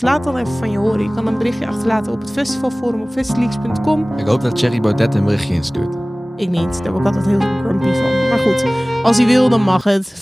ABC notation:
X:1
M:4/4
L:1/16
Q:1/4=73
K:Fm
V:1 name="Violin"
z16 | z16 | z4 A2 c4 B B A3 z |]
V:2 name="Grand piano" clef=bass
F,,2 C,2 A,2 C2 A,4 C4 | D,,2 A,,2 D,2 F,2 D,4 F,4 | F,,2 C,2 C2 C,2 C2 C,2 A,2 C,2 |]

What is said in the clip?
Laat dan even van je horen. Je kan een berichtje achterlaten op het festivalforum op festileaks.com. Ik hoop dat Thierry Baudet een berichtje instuurt. Ik niet, daar word ik altijd heel grumpy van. Maar goed, als hij wil, dan mag het.